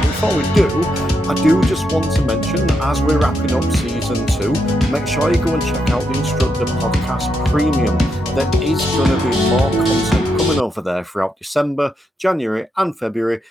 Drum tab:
CC |x---------------|----------------|----------------|----------------|
HH |xxxxxxxxxxxxxxxx|xxxxxxxxxxxxxxxx|xxxxxxxxxxxxxxxx|xxxxxxxxxxxxxxxx|
TB |----------------|----------------|----------------|----------------|
CP |----------------|----------------|----------------|----------------|
SD |----o-------o---|----o-------o---|----o-------o---|----o-------o---|
BD |o---o---o---o---|o---o---o---o---|o---o---o---o---|o---o---o---o---|

CC |----------------|
HH |xxoxxxoxxxoxxxox|
TB |x-xx--xxx-xx--xx|
CP |----x-------x---|
SD |----o-------o---|
BD |o---o---o---o---|